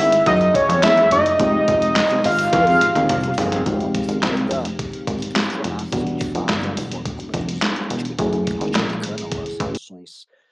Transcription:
Already playing: analog synth bass G#1, fm electric piano A3 C#4 E4 G#4, analog synth lead E5
0.12 closed hi-hat
0.26 analog synth bass F#2, analog synth lead D#5, kick, closed hi-hat
0.41 closed hi-hat
0.55 analog synth lead C#5, kick, closed hi-hat
0.69 analog synth bass F2, closed hi-hat
0.83 analog synth bass E2, fm electric piano A3 C#4 E4 G#4, analog synth lead E5, snare, clap, closed hi-hat
0.97 closed hi-hat
1.11 analog synth bass F#1, analog synth lead D#5, closed hi-hat
1.26 closed hi-hat
1.39 analog synth bass F1, fm electric piano G#3 C4 D#4 G4, kick, closed hi-hat
1.68 analog synth bass F1, kick, closed hi-hat
1.82 closed hi-hat
1.96 snare, clap, closed hi-hat
2.10 closed hi-hat
2.24 analog synth bass G#1, analog synth lead F5, open hi-hat
2.39 closed hi-hat
2.53 analog synth bass F2, kick, snare, closed hi-hat
2.67 analog polysynth D#3 C4 G#4, closed hi-hat
2.81 closed hi-hat, high tom
2.95 analog synth bass D#2, analog polysynth D#3 C4 G#4, closed hi-hat, high tom
3.09 analog synth bass C2, closed hi-hat, mid tom
3.24 closed hi-hat
3.37 analog synth bass G1, analog polysynth D#3 C4 G#4, floor tom, open hi-hat
3.52 closed hi-hat, floor tom
3.65 analog synth bass F1, fm electric piano G#3 C4 D#4 F#4, kick, closed hi-hat
3.74 fm electric piano G4
3.80 closed hi-hat
3.95 kick, closed hi-hat
4.09 analog synth bass G#1, closed hi-hat
4.23 analog synth bass C2, snare, clap, closed hi-hat
4.37 closed hi-hat
4.51 analog synth bass F1, closed hi-hat
4.65 closed hi-hat
4.79 kick, closed hi-hat
4.93 closed hi-hat
5.07 analog synth bass G#1, kick, closed hi-hat
5.22 closed hi-hat
5.36 snare, clap, closed hi-hat
5.50 closed hi-hat
5.64 analog synth bass F1, closed hi-hat
5.79 closed hi-hat
5.92 analog synth bass E1, fm electric piano G3 B3 D4 F#4, kick, closed hi-hat
6.07 closed hi-hat
6.21 kick, closed hi-hat
6.35 analog synth bass F1, closed hi-hat
6.49 analog synth bass G1, snare, clap, closed hi-hat
6.63 closed hi-hat
6.77 analog synth bass E1, closed hi-hat
6.92 closed hi-hat
7.05 kick, closed hi-hat
7.20 closed hi-hat
7.34 analog synth bass F1, kick, closed hi-hat
7.49 closed hi-hat
7.62 snare, clap, closed hi-hat
7.76 closed hi-hat
7.90 analog synth bass E1, closed hi-hat
8.05 closed hi-hat
8.18 analog synth bass F#1, fm electric piano A3 C#4 E4 G#4, kick, closed hi-hat
8.33 closed hi-hat
8.47 kick, closed hi-hat
8.61 analog synth bass G#1, closed hi-hat
8.75 analog synth bass A#1, snare, clap, closed hi-hat
8.90 closed hi-hat
9.03 analog synth bass G#1, closed hi-hat
9.18 closed hi-hat
9.32 kick, closed hi-hat
9.46 closed hi-hat
9.60 analog synth bass A1, kick, closed hi-hat

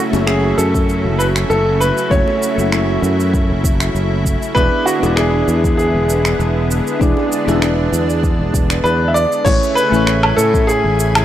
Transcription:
Already playing: analog synth pad C#3 F#3 A3 E4, synth keys A3 C#4 E4 F#4 C#5
0.10 fretless electric bass F#1, synth keys A3 C#4 E4, high bongo, cabasa
0.15 synth keys F#4 C#5
0.27 grand piano G#4, finger snap, cabasa
0.58 fretless electric bass F#2, grand piano A4, cabasa
0.74 kick, cabasa
0.89 cabasa
1.05 fretless electric bass F#1
1.19 grand piano B4, cabasa
1.36 finger snap, cabasa
1.50 fretless electric bass F#1, grand piano A4, cabasa
1.80 grand piano B4, cabasa
1.98 cabasa
2.10 fretless electric bass F#1, synth keys A3 C#4 E4 F#4 C#5, grand piano C#5, kick, cabasa
2.28 high bongo
2.43 cabasa
2.55 fretless electric bass F#1, synth keys A3 C#4 E4, cabasa
2.60 synth keys F#4 E5
2.72 finger snap, cabasa
3.02 fretless electric bass F#2, cabasa
3.20 cabasa
3.34 kick, cabasa
3.50 fretless electric bass F#1
3.64 kick, cabasa
3.80 finger snap, cabasa
3.95 fretless electric bass F#1, cabasa
4.25 kick, cabasa
4.42 cabasa
4.55 fretless electric bass E1, analog synth pad D3 G#3 B3, synth keys B3 D4 E4 G#4 D5, grand piano B4, kick, cabasa
4.86 grand piano F#4, cabasa
5.00 fretless electric bass E1, synth keys B3 D4 E4, high bongo, cabasa
5.04 synth keys G#4 D5
5.16 grand piano G#4, finger snap, cabasa
5.48 fretless electric bass E2, cabasa
5.64 kick, cabasa
5.77 grand piano G#4, cabasa
5.95 fretless electric bass E1
6.10 cabasa
6.25 finger snap, cabasa
6.39 fretless electric bass E1, cabasa
6.71 cabasa
6.87 cabasa
7.00 fretless electric bass E1, synth keys B3 D4 E4 G#4 D5, analog synth pad D4, kick, cabasa
7.17 high bongo
7.32 cabasa
7.45 fretless electric bass E1, synth keys B3 D4 E4, high bongo, cabasa
7.49 synth keys G#4 E5
7.62 finger snap, cabasa
7.92 fretless electric bass E2, cabasa
8.10 cabasa
8.23 kick, cabasa
8.39 fretless electric bass E1
8.54 kick, cabasa
8.70 finger snap, cabasa
8.84 fretless electric bass E2, grand piano B4, cabasa
9.08 grand piano E5
9.14 grand piano D5, cabasa
9.32 cabasa
9.44 fretless electric bass A1, analog synth pad C#3 A3 E4 G#5, synth keys A3 C#4 E4 G#4 C#5, grand piano C#5, kick, crash, cabasa
9.63 cabasa
9.75 grand piano B4, cabasa
9.90 fretless electric bass A1, synth keys A3 C#4 E4
9.94 synth keys C#5 G#5, cabasa
10.07 finger snap, cabasa
10.23 low woodblock
10.36 fretless electric bass A2, grand piano A4, cabasa
10.54 kick, cabasa
10.67 grand piano G#4, cabasa
10.84 fretless electric bass A1
11.00 cabasa
11.15 finger snap, cabasa, low woodblock

